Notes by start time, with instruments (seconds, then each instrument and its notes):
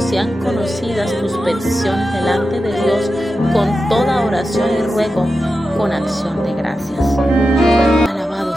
Already playing: grand piano F2, cello G#3
0.19 cello G3
0.46 cello F3, grand piano G#3 G4 C5
0.77 cello F3
1.05 cello G3, grand piano G#3 G4 C5
1.35 cello G#3
1.63 grand piano F2, cello A#3
1.92 cello G#3
2.22 grand piano G#3 G4 C5
2.80 grand piano G#3 G4 C5
3.37 grand piano D#2, cello G3
3.66 cello F3
3.96 cello G3, grand piano G#3 G4 C5
4.25 cello G#3
4.54 grand piano G#3 G4 C5, cello A#3
4.85 cello G#3
5.14 grand piano D#2, cello G3
5.76 grand piano G3 G4 C5
6.37 grand piano G3 G4 C5
6.98 grand piano C#2, sub bass C#2
7.18 grand piano C#5
7.29 cello C4
7.37 grand piano G#3
7.58 cello A#3, grand piano D#4, violin F4
7.79 grand piano C#5
7.88 violin D#4
7.98 grand piano G#3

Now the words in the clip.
sean conocidas tus peticiones delante de Dios con toda oración y ruego, con acción de gracias. Alabado